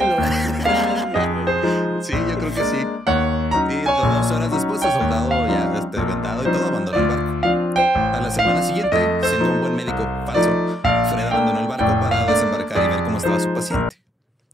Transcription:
0.00 0.94 C5 medium
0.00 0.61 G5 loud
0.18 0.60 D#2 medium
0.65 1.00 G3 medium
0.65 1.00 G#3 soft
0.65 1.00 A#3 soft
0.65 1.01 C4 medium
0.65 1.11 F5 medium
1.14 1.57 F2 medium
1.14 1.46 G#4 medium
1.14 1.21 D#5 medium
1.47 2.55 G#4 medium
1.47 2.62 C5 medium
1.63 1.97 F3 medium
1.63 1.97 G#3 soft
1.63 1.97 D#4 medium
2.12 2.53 A#1 medium
2.57 2.93 G#3 medium
2.57 2.93 A#3 medium
2.57 2.93 D4 medium
2.57 3.02 D5 medium
3.07 3.49 D#2 medium
3.07 3.87 C#5 medium
3.07 3.56 F#5 loud
3.51 3.88 F#3 medium
3.51 3.89 C#4 medium
3.51 3.88 D#4 medium
3.51 3.59 A#5 loud
3.86 4.80 C#5 medium
3.86 4.46 G#5 loud
4.03 4.44 A#1 medium
4.03 4.44 A#2 medium
4.51 4.85 F#3 medium
4.51 4.86 C#4 soft
4.51 4.86 D#4 medium
4.82 5.77 C#5 medium
4.82 5.32 G5 medium
5.01 5.42 D#2 medium
5.31 5.76 F5 medium
5.48 5.82 F3 soft
5.48 5.82 G3 soft
5.48 5.82 C4 soft
5.48 5.82 C#4 soft
5.48 5.83 D#4 soft
5.97 6.40 A#1 medium
5.97 6.39 A#2 medium
6.45 6.81 F3 soft
6.45 6.81 G3 soft
6.45 6.81 C4 soft
6.45 6.81 C#4 soft
6.45 6.81 D#4 medium
6.45 6.92 C5 medium
6.93 7.39 D2 medium
6.93 7.90 F4 medium
6.93 7.45 D5 medium
7.43 7.79 F3 medium
7.43 7.80 C4 soft
7.43 7.80 D4 medium
7.43 7.51 F5 medium
7.76 8.71 C5 medium
7.76 8.38 G5 loud
7.95 8.37 A1 medium
8.39 8.82 F5 loud
8.45 8.78 F3 medium
8.45 8.78 C4 soft
8.45 8.78 D4 medium
8.83 8.89 D5 medium
8.92 9.33 F2 medium
8.92 9.33 A3 medium
8.92 9.23 A4 medium
8.92 9.25 D#5 medium
9.23 10.32 A4 medium
9.23 10.39 C5 loud
9.40 9.74 F3 medium
9.40 9.74 A3 soft
9.40 9.74 D#4 medium
9.87 10.29 C2 medium
10.34 10.70 F3 medium
10.34 10.70 A3 medium
10.34 10.70 D#4 medium
10.34 10.80 D5 loud
10.84 11.25 A#1 medium
10.84 11.77 D5 medium
10.84 11.33 F5 loud
11.31 11.66 A3 medium
11.31 11.66 A#3 medium
11.31 11.66 D4 medium
11.31 11.76 G5 medium
11.79 12.21 F1 medium
11.79 12.22 A2 medium
11.79 12.26 D5 medium
11.79 12.09 G5 medium
12.11 12.28 F5 medium
12.28 12.62 A3 medium
12.28 12.61 A#3 medium
12.28 12.62 D4 medium
12.28 12.74 D5 loud
12.75 13.17 F2 medium
12.75 13.68 G#4 medium
12.75 13.20 D5 medium
13.23 13.59 F3 medium
13.23 13.59 G#3 soft
13.23 13.59 D#4 medium
13.23 13.69 C5 medium
13.71 13.89 A#1 medium
13.71 13.89 D4 soft
13.71 13.89 A#4 medium

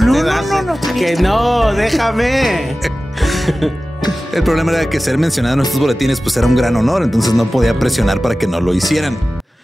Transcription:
0.01 0.98 B1 loud
0.01 1.18 B2 medium
0.01 0.77 D4 medium
0.01 0.78 A4 medium
0.01 0.78 B4 medium
0.01 0.12 C#5 loud
0.01 kick loud
0.01 floor tom medium
0.41 2.78 D5 medium
0.81 1.19 D4 medium
0.81 1.20 A4 medium
0.81 1.20 B4 medium
0.81 snare loud
1.21 2.38 C#2 medium
1.21 1.59 D4 medium
1.21 1.60 A4 medium
1.21 1.60 B4 medium
1.21 kick medium
1.21 floor tom medium
1.61 2.37 D4 medium
1.61 2.38 A4 medium
1.61 2.38 D5 medium
1.61 kick medium
1.61 floor tom medium
2.22 floor tom medium
2.41 2.79 D2 medium
2.41 3.17 D4 medium
2.41 3.18 A4 medium
2.41 3.18 B4 medium
2.41 snare medium
2.82 3.19 C#2 medium
2.82 floor tom medium
3.21 4.18 D2 medium
3.21 4.38 D3 medium
3.21 3.98 D4 medium
3.21 3.98 F#4 medium
3.21 4.03 F#4 medium
3.21 3.99 C#5 loud
3.21 kick loud
3.21 floor tom medium
4.01 4.39 D4 medium
4.01 4.36 E4 medium
4.01 4.40 F#4 medium
4.01 4.40 D5 medium
4.01 snare loud
4.36 4.43 B4 medium
4.41 6.38 F#2 medium
4.41 4.79 D4 medium
4.41 4.80 F#4 medium
4.41 4.80 A4 medium
4.41 kick medium
4.41 floor tom medium
4.45 5.63 A4 medium
4.81 5.58 D4 medium
4.81 5.58 F#4 medium
4.81 5.58 C#5 medium
4.81 floor tom medium
5.42 floor tom medium
5.61 6.38 D4 medium
5.61 6.38 F#4 medium
5.61 6.04 A4 medium
5.61 6.38 C#5 medium
5.61 snare loud
6.02 6.40 C#5 medium
6.02 floor tom medium
6.22 floor tom medium
6.41 7.38 E2 loud
6.41 7.58 E3 medium
6.41 7.18 E4 medium
6.41 7.18 A4 medium
6.41 7.18 B4 medium
6.41 7.63 B4 loud
6.41 kick loud
6.41 floor tom loud
7.21 7.59 E4 medium
7.21 7.60 A4 medium
7.21 7.60 C#5 medium
7.21 snare loud
7.61 8.78 E2 medium
7.61 8.00 E4 medium
7.61 8.00 A4 medium
7.61 8.00 B4 medium
7.61 7.94 C#5 medium
7.61 kick medium
7.61 floor tom medium
7.96 8.02 C#5 medium
8.02 8.78 E4 medium
8.02 8.78 A4 medium
8.02 9.18 B4 medium
8.02 8.78 D5 medium
8.02 kick medium
8.02 floor tom medium
8.62 floor tom medium
8.82 9.19 F#2 medium
8.82 9.40 E4 medium
8.82 9.40 A4 medium
8.82 9.40 D5 medium
8.82 snare medium
9.22 9.40 E2 medium
9.22 kick medium
9.22 floor tom medium

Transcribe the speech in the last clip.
no, no, no, está bien, Que no, déjame. El problema era que ser mencionado en estos boletines pues era un gran honor, entonces no podía presionar para que no lo hicieran.